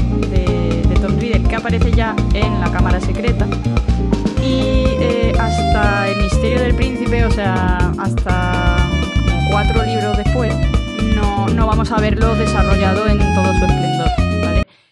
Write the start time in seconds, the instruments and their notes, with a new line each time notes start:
Already playing: analog synth pad G#3 D4 C5 G5
0.00 fretless electric bass A#1
0.10 tine electric piano G#3 C4 D4 G#4
0.23 fretless electric bass G#1, cross-stick, ride
0.36 muted fretless electric bass stroke, kick, ride
0.47 fretless electric bass A#1, tine electric piano G#3 C4 D4 G#4, kick, cross-stick, ride
0.71 cross-stick, ride
0.84 fretless electric bass A#1, tine electric piano G#3 C4 D4 G#4, kick, ride
0.96 kick, cross-stick, ride
1.08 fretless electric bass D2, cross-stick
1.21 ride
1.34 fretless electric bass A#1, kick, cross-stick, ride
1.43 tine electric piano G#3 C4 D4 F4, kick, ride
1.57 tine electric piano D4, muted fretless electric bass stroke, cross-stick
1.69 fretless electric bass F2, ride
1.81 kick, cross-stick, ride
1.93 fretless electric bass A#1, kick, cross-stick, ride
2.05 tine electric piano G#3 C4 D4 F4
2.18 fretless electric bass A#1, cross-stick, ride
2.30 kick, ride
2.40 fretless electric bass A#1, tine electric piano G#3 C4 D4 F4, kick, cross-stick, ride
2.66 cross-stick, ride
2.78 fretless electric bass A#2, tine electric piano G#3 C4 D4 F4, kick, ride
2.90 kick, cross-stick, ride
3.03 fretless electric bass G#1, cross-stick
3.15 tine electric piano D5, ride
3.27 fretless electric bass A#1, kick, cross-stick, ride
3.37 tine electric piano G#3 C4 D4 G4 F5, kick, ride
3.52 tine electric piano D4 A#4, cross-stick
3.62 fretless electric bass A#2, tine electric piano G#5, ride
3.77 kick, cross-stick, ride
3.87 fretless electric bass A#1, tine electric piano G5, kick, snare
3.98 tine electric piano G#3 C4 D4 G4
4.11 fretless electric bass G#1, tine electric piano A#5, snare
4.25 muted fretless electric bass stroke, snare
4.36 fretless electric bass A#1, violin C5, kick, cross-stick, crash
4.47 tine electric piano G#3 C4 D#4 F4, closed hi-hat
4.59 tine electric piano G#3 C4 D#4 G#4, cross-stick, closed hi-hat
4.74 kick, closed hi-hat
4.85 fretless electric bass D2, kick, cross-stick, closed hi-hat
4.96 fretless electric bass D#2, tine electric piano G#3 C4 D#4 F4, closed hi-hat
5.10 muted fretless electric bass stroke, cross-stick, closed hi-hat
5.23 fretless electric bass A#1, kick, closed hi-hat
5.34 violin F5, kick, cross-stick, closed hi-hat
5.47 fretless electric bass D#2, closed hi-hat
5.58 tine electric piano G#3 C4 D#4 G4, cross-stick, closed hi-hat
5.71 kick, closed hi-hat
5.83 fretless electric bass A#2, violin D#5, kick, cross-stick, closed hi-hat
5.96 closed hi-hat
6.07 closed hi-hat
6.20 tine electric piano D#4 F4, muted fretless electric bass stroke, kick, cross-stick, closed hi-hat
6.32 fretless electric bass D2, violin C5, kick, cross-stick, closed hi-hat
6.44 tine electric piano G#3 C4 D#4 F4, closed hi-hat
6.55 tine electric piano G#3 C4 D#4 F4, cross-stick, closed hi-hat
6.70 violin A#4, kick, closed hi-hat
6.82 fretless electric bass A#1, kick, cross-stick, closed hi-hat
6.94 tine electric piano G#3 C4 D#4 F4, closed hi-hat
7.06 fretless electric bass G#1, cross-stick, closed hi-hat
7.19 kick, closed hi-hat
7.31 kick, cross-stick, closed hi-hat
7.44 fretless electric bass A#2, closed hi-hat
7.55 fretless electric bass F2, tine electric piano G#3 C4 D#4 F4, cross-stick, closed hi-hat
7.68 muted fretless electric bass stroke, kick, closed hi-hat
7.80 fretless electric bass D#2, kick, cross-stick, closed hi-hat
7.93 muted fretless electric bass stroke, closed hi-hat
8.04 fretless electric bass A#2, closed hi-hat
8.18 tine electric piano F4, kick, cross-stick, closed hi-hat
8.29 fretless electric bass A1, violin D5, kick, cross-stick, closed hi-hat
8.40 tine electric piano G3 B3 D4 E4, closed hi-hat
8.53 tine electric piano G3 B3 D4 E4, cross-stick, closed hi-hat
8.67 kick, closed hi-hat
8.78 fretless electric bass C#2, kick, cross-stick, closed hi-hat
8.88 fretless electric bass D2, tine electric piano G3 B3 D4 E4, closed hi-hat
9.03 cross-stick, closed hi-hat
9.15 fretless electric bass A1, kick, closed hi-hat
9.28 violin G5, kick, cross-stick, closed hi-hat
9.40 fretless electric bass D2, closed hi-hat
9.51 tine electric piano G3 B3 D4 G4, cross-stick, closed hi-hat
9.65 kick, closed hi-hat
9.76 fretless electric bass A2, violin F#5, kick, cross-stick, closed hi-hat
9.89 closed hi-hat
10.01 closed hi-hat
10.14 tine electric piano G4, muted fretless electric bass stroke, kick, cross-stick, closed hi-hat
10.26 fretless electric bass C#2, violin E5, kick, cross-stick, closed hi-hat
10.36 tine electric piano G3 B3 D4 F#4, closed hi-hat
10.48 tine electric piano G3 B3 D4 E4, cross-stick, closed hi-hat
10.63 violin D5, kick, closed hi-hat
10.74 fretless electric bass A1, kick, cross-stick, closed hi-hat
10.86 tine electric piano G3 B3 D4 E4, closed hi-hat
10.99 fretless electric bass G1, cross-stick, closed hi-hat
11.12 kick, closed hi-hat
11.23 kick, cross-stick, closed hi-hat
11.37 fretless electric bass A2, closed hi-hat
11.46 fretless electric bass E2, tine electric piano G3 B3 D4 G4, cross-stick, closed hi-hat
11.61 kick, closed hi-hat
11.72 fretless electric bass D2, kick, cross-stick, closed hi-hat
11.85 muted fretless electric bass stroke, closed hi-hat
11.96 fretless electric bass C#2, tine electric piano G#3 B3 D#4 F#4, snare
12.10 muted fretless electric bass stroke, floor tom
12.21 fretless electric bass C#2, violin D#5, kick, cross-stick, closed hi-hat, crash
12.34 tine electric piano G#3 B3 D#4 F#4, closed hi-hat
12.46 tine electric piano G#3 B3 D#4 F#4, cross-stick, closed hi-hat
12.59 kick, closed hi-hat
12.71 fretless electric bass F2, kick, cross-stick, closed hi-hat
12.83 fretless electric bass F#2, tine electric piano G#3 B3 D#4 G#4, closed hi-hat
12.96 muted fretless electric bass stroke, cross-stick, closed hi-hat
13.08 fretless electric bass C#2, kick, closed hi-hat
13.20 violin G#5, kick, cross-stick, closed hi-hat
13.33 fretless electric bass F#2, closed hi-hat
13.43 tine electric piano G#3 B3 D#4 F#4, cross-stick, closed hi-hat
13.57 kick, closed hi-hat
13.69 fretless electric bass C#3, violin F#5, kick, cross-stick, closed hi-hat
13.82 closed hi-hat
13.93 closed hi-hat
14.06 tine electric piano D#4 F#4, muted fretless electric bass stroke, kick, cross-stick, closed hi-hat
14.18 fretless electric bass F2, violin D#5, kick, cross-stick, closed hi-hat
14.30 tine electric piano G#3 B3 D#4 G#4, closed hi-hat
14.42 tine electric piano G#3 B3 D#4 G#4, cross-stick, closed hi-hat
14.55 kick, closed hi-hat